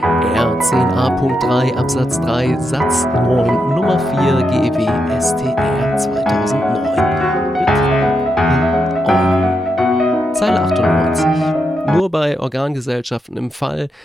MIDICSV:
0, 0, Header, 1, 2, 480
1, 0, Start_track
1, 0, Key_signature, 4, "major"
1, 0, Tempo, 348432
1, 44, Time_signature, 4, 2, 24, 8
1, 11540, Key_signature, 5, "major"
1, 16533, End_track
2, 0, Start_track
2, 0, Title_t, "Grand piano"
2, 0, Program_c, 0, 0
2, 37, Note_on_c, 0, 83, 81
2, 44, Note_on_c, 0, 40, 89
2, 53, Note_on_c, 0, 80, 63
2, 56, Note_on_c, 0, 71, 70
2, 74, Note_on_c, 0, 56, 56
2, 328, Note_off_c, 0, 56, 0
2, 446, Note_off_c, 0, 83, 0
2, 450, Note_off_c, 0, 40, 0
2, 492, Note_off_c, 0, 80, 0
2, 494, Note_off_c, 0, 71, 0
2, 517, Note_on_c, 0, 85, 72
2, 523, Note_on_c, 0, 52, 41
2, 538, Note_on_c, 0, 59, 46
2, 541, Note_on_c, 0, 56, 49
2, 546, Note_on_c, 0, 73, 65
2, 785, Note_off_c, 0, 52, 0
2, 786, Note_off_c, 0, 85, 0
2, 796, Note_off_c, 0, 59, 0
2, 798, Note_off_c, 0, 56, 0
2, 827, Note_off_c, 0, 73, 0
2, 830, Note_on_c, 0, 83, 79
2, 848, Note_on_c, 0, 71, 63
2, 970, Note_off_c, 0, 83, 0
2, 990, Note_on_c, 0, 82, 75
2, 993, Note_off_c, 0, 71, 0
2, 999, Note_on_c, 0, 78, 60
2, 1001, Note_on_c, 0, 42, 86
2, 1005, Note_on_c, 0, 70, 57
2, 1019, Note_on_c, 0, 58, 47
2, 1276, Note_off_c, 0, 58, 0
2, 1331, Note_off_c, 0, 82, 0
2, 1367, Note_off_c, 0, 78, 0
2, 1370, Note_off_c, 0, 70, 0
2, 1392, Note_on_c, 0, 80, 64
2, 1406, Note_off_c, 0, 42, 0
2, 1474, Note_off_c, 0, 80, 0
2, 1477, Note_on_c, 0, 78, 71
2, 1485, Note_on_c, 0, 49, 41
2, 1494, Note_on_c, 0, 64, 45
2, 1495, Note_on_c, 0, 54, 43
2, 1500, Note_on_c, 0, 66, 55
2, 1744, Note_off_c, 0, 78, 0
2, 1745, Note_off_c, 0, 49, 0
2, 1752, Note_off_c, 0, 54, 0
2, 1752, Note_off_c, 0, 64, 0
2, 1782, Note_off_c, 0, 66, 0
2, 1783, Note_on_c, 0, 82, 71
2, 1799, Note_on_c, 0, 70, 49
2, 1924, Note_off_c, 0, 82, 0
2, 1947, Note_off_c, 0, 70, 0
2, 1949, Note_on_c, 0, 83, 66
2, 1958, Note_on_c, 0, 47, 71
2, 1970, Note_on_c, 0, 78, 52
2, 1971, Note_on_c, 0, 71, 56
2, 1982, Note_on_c, 0, 63, 48
2, 2237, Note_off_c, 0, 63, 0
2, 2362, Note_off_c, 0, 47, 0
2, 2430, Note_on_c, 0, 49, 63
2, 2437, Note_on_c, 0, 37, 58
2, 2789, Note_off_c, 0, 49, 0
2, 2793, Note_off_c, 0, 37, 0
2, 2903, Note_on_c, 0, 40, 55
2, 2906, Note_on_c, 0, 52, 68
2, 3264, Note_off_c, 0, 40, 0
2, 3265, Note_off_c, 0, 52, 0
2, 3377, Note_on_c, 0, 51, 59
2, 3378, Note_on_c, 0, 39, 62
2, 3437, Note_off_c, 0, 83, 0
2, 3655, Note_off_c, 0, 71, 0
2, 3655, Note_off_c, 0, 78, 0
2, 3739, Note_off_c, 0, 39, 0
2, 3739, Note_off_c, 0, 51, 0
2, 3854, Note_on_c, 0, 28, 83
2, 3858, Note_on_c, 0, 40, 81
2, 3860, Note_on_c, 0, 83, 79
2, 4173, Note_on_c, 0, 76, 66
2, 4186, Note_off_c, 0, 83, 0
2, 4241, Note_off_c, 0, 28, 0
2, 4243, Note_off_c, 0, 40, 0
2, 4322, Note_on_c, 0, 35, 73
2, 4323, Note_on_c, 0, 78, 55
2, 4327, Note_on_c, 0, 23, 71
2, 4355, Note_off_c, 0, 76, 0
2, 4641, Note_on_c, 0, 76, 73
2, 4649, Note_off_c, 0, 78, 0
2, 4713, Note_off_c, 0, 35, 0
2, 4716, Note_off_c, 0, 23, 0
2, 4798, Note_on_c, 0, 52, 52
2, 4801, Note_on_c, 0, 56, 53
2, 4802, Note_on_c, 0, 83, 77
2, 4803, Note_on_c, 0, 59, 51
2, 4828, Note_off_c, 0, 76, 0
2, 5067, Note_off_c, 0, 52, 0
2, 5070, Note_off_c, 0, 56, 0
2, 5071, Note_off_c, 0, 59, 0
2, 5107, Note_on_c, 0, 76, 72
2, 5135, Note_off_c, 0, 83, 0
2, 5265, Note_on_c, 0, 28, 83
2, 5266, Note_on_c, 0, 40, 75
2, 5266, Note_on_c, 0, 78, 67
2, 5301, Note_off_c, 0, 76, 0
2, 5582, Note_on_c, 0, 76, 58
2, 5598, Note_off_c, 0, 78, 0
2, 5662, Note_off_c, 0, 28, 0
2, 5662, Note_off_c, 0, 40, 0
2, 5748, Note_on_c, 0, 42, 90
2, 5750, Note_on_c, 0, 81, 78
2, 5762, Note_off_c, 0, 76, 0
2, 6077, Note_on_c, 0, 75, 73
2, 6088, Note_off_c, 0, 81, 0
2, 6168, Note_off_c, 0, 42, 0
2, 6248, Note_on_c, 0, 76, 50
2, 6249, Note_on_c, 0, 57, 52
2, 6252, Note_on_c, 0, 51, 49
2, 6259, Note_on_c, 0, 63, 60
2, 6264, Note_off_c, 0, 75, 0
2, 6515, Note_off_c, 0, 57, 0
2, 6517, Note_off_c, 0, 51, 0
2, 6522, Note_off_c, 0, 63, 0
2, 6547, Note_on_c, 0, 75, 76
2, 6569, Note_off_c, 0, 76, 0
2, 6712, Note_on_c, 0, 80, 77
2, 6716, Note_on_c, 0, 40, 83
2, 6723, Note_off_c, 0, 75, 0
2, 7017, Note_on_c, 0, 76, 75
2, 7049, Note_off_c, 0, 80, 0
2, 7132, Note_off_c, 0, 40, 0
2, 7195, Note_on_c, 0, 56, 55
2, 7198, Note_on_c, 0, 78, 60
2, 7209, Note_on_c, 0, 59, 55
2, 7214, Note_off_c, 0, 76, 0
2, 7465, Note_off_c, 0, 56, 0
2, 7474, Note_off_c, 0, 59, 0
2, 7519, Note_on_c, 0, 76, 72
2, 7523, Note_off_c, 0, 78, 0
2, 7679, Note_on_c, 0, 37, 95
2, 7679, Note_on_c, 0, 80, 76
2, 7689, Note_off_c, 0, 76, 0
2, 8003, Note_on_c, 0, 76, 76
2, 8012, Note_off_c, 0, 80, 0
2, 8094, Note_off_c, 0, 37, 0
2, 8149, Note_on_c, 0, 78, 61
2, 8158, Note_on_c, 0, 61, 48
2, 8159, Note_on_c, 0, 56, 56
2, 8187, Note_off_c, 0, 76, 0
2, 8427, Note_off_c, 0, 61, 0
2, 8428, Note_off_c, 0, 56, 0
2, 8479, Note_off_c, 0, 78, 0
2, 8480, Note_on_c, 0, 76, 76
2, 8623, Note_on_c, 0, 44, 95
2, 8627, Note_on_c, 0, 80, 82
2, 8665, Note_off_c, 0, 76, 0
2, 8955, Note_on_c, 0, 76, 76
2, 8966, Note_off_c, 0, 80, 0
2, 9045, Note_off_c, 0, 44, 0
2, 9120, Note_on_c, 0, 61, 64
2, 9120, Note_on_c, 0, 78, 71
2, 9124, Note_on_c, 0, 56, 60
2, 9143, Note_off_c, 0, 76, 0
2, 9388, Note_off_c, 0, 61, 0
2, 9391, Note_off_c, 0, 56, 0
2, 9431, Note_on_c, 0, 76, 86
2, 9445, Note_off_c, 0, 78, 0
2, 9606, Note_off_c, 0, 76, 0
2, 9609, Note_on_c, 0, 39, 97
2, 9609, Note_on_c, 0, 78, 83
2, 9926, Note_on_c, 0, 66, 91
2, 9938, Note_off_c, 0, 78, 0
2, 10021, Note_off_c, 0, 39, 0
2, 10090, Note_on_c, 0, 54, 56
2, 10094, Note_on_c, 0, 60, 59
2, 10094, Note_on_c, 0, 68, 58
2, 10109, Note_off_c, 0, 66, 0
2, 10356, Note_off_c, 0, 54, 0
2, 10359, Note_off_c, 0, 60, 0
2, 10402, Note_on_c, 0, 78, 84
2, 10413, Note_off_c, 0, 68, 0
2, 10569, Note_on_c, 0, 37, 119
2, 10572, Note_off_c, 0, 78, 0
2, 10574, Note_on_c, 0, 80, 95
2, 10886, Note_on_c, 0, 76, 79
2, 10902, Note_off_c, 0, 80, 0
2, 10982, Note_off_c, 0, 37, 0
2, 11050, Note_on_c, 0, 78, 79
2, 11052, Note_on_c, 0, 56, 62
2, 11052, Note_on_c, 0, 59, 63
2, 11071, Note_off_c, 0, 76, 0
2, 11319, Note_off_c, 0, 56, 0
2, 11319, Note_off_c, 0, 59, 0
2, 11372, Note_off_c, 0, 78, 0
2, 11378, Note_on_c, 0, 76, 82
2, 11530, Note_on_c, 0, 80, 93
2, 11532, Note_on_c, 0, 40, 114
2, 11541, Note_off_c, 0, 76, 0
2, 11861, Note_off_c, 0, 80, 0
2, 11867, Note_on_c, 0, 76, 81
2, 11945, Note_off_c, 0, 40, 0
2, 12014, Note_on_c, 0, 56, 58
2, 12023, Note_on_c, 0, 61, 58
2, 12027, Note_on_c, 0, 78, 69
2, 12042, Note_off_c, 0, 76, 0
2, 12281, Note_off_c, 0, 56, 0
2, 12287, Note_off_c, 0, 61, 0
2, 12336, Note_on_c, 0, 76, 85
2, 12342, Note_off_c, 0, 78, 0
2, 12502, Note_off_c, 0, 76, 0
2, 12516, Note_on_c, 0, 79, 88
2, 12519, Note_on_c, 0, 42, 111
2, 12820, Note_on_c, 0, 76, 75
2, 12836, Note_off_c, 0, 79, 0
2, 12922, Note_off_c, 0, 42, 0
2, 12982, Note_on_c, 0, 58, 67
2, 12988, Note_on_c, 0, 78, 71
2, 13001, Note_off_c, 0, 76, 0
2, 13248, Note_off_c, 0, 58, 0
2, 13304, Note_on_c, 0, 76, 81
2, 13305, Note_off_c, 0, 78, 0
2, 13468, Note_off_c, 0, 76, 0
2, 13468, Note_on_c, 0, 78, 94
2, 13476, Note_on_c, 0, 47, 102
2, 13773, Note_on_c, 0, 75, 86
2, 13794, Note_off_c, 0, 78, 0
2, 13882, Note_off_c, 0, 47, 0
2, 13942, Note_on_c, 0, 59, 57
2, 13943, Note_on_c, 0, 76, 61
2, 13950, Note_on_c, 0, 63, 63
2, 13959, Note_off_c, 0, 75, 0
2, 14209, Note_off_c, 0, 59, 0
2, 14215, Note_off_c, 0, 63, 0
2, 14264, Note_off_c, 0, 76, 0
2, 14265, Note_on_c, 0, 75, 76
2, 14425, Note_on_c, 0, 78, 82
2, 14431, Note_on_c, 0, 42, 87
2, 14446, Note_off_c, 0, 75, 0
2, 14755, Note_off_c, 0, 78, 0
2, 14757, Note_on_c, 0, 75, 89
2, 14841, Note_off_c, 0, 42, 0
2, 14919, Note_on_c, 0, 52, 90
2, 14923, Note_on_c, 0, 40, 99
2, 14923, Note_on_c, 0, 76, 59
2, 14933, Note_off_c, 0, 75, 0
2, 15237, Note_off_c, 0, 76, 0
2, 15239, Note_on_c, 0, 75, 69
2, 15303, Note_off_c, 0, 52, 0
2, 15305, Note_off_c, 0, 40, 0
2, 15400, Note_off_c, 0, 75, 0
2, 15402, Note_on_c, 0, 51, 98
2, 15407, Note_on_c, 0, 79, 82
2, 15720, Note_on_c, 0, 75, 70
2, 15728, Note_off_c, 0, 79, 0
2, 15809, Note_off_c, 0, 51, 0
2, 15893, Note_on_c, 0, 76, 58
2, 15894, Note_on_c, 0, 61, 50
2, 15897, Note_off_c, 0, 75, 0
2, 15897, Note_on_c, 0, 63, 49
2, 16155, Note_off_c, 0, 61, 0
2, 16157, Note_off_c, 0, 63, 0
2, 16204, Note_off_c, 0, 76, 0
2, 16208, Note_on_c, 0, 75, 65
2, 16366, Note_off_c, 0, 75, 0
2, 16366, Note_on_c, 0, 80, 80
2, 16370, Note_on_c, 0, 44, 91
2, 16533, Note_off_c, 0, 44, 0
2, 16533, Note_off_c, 0, 80, 0
2, 16533, End_track
0, 0, End_of_file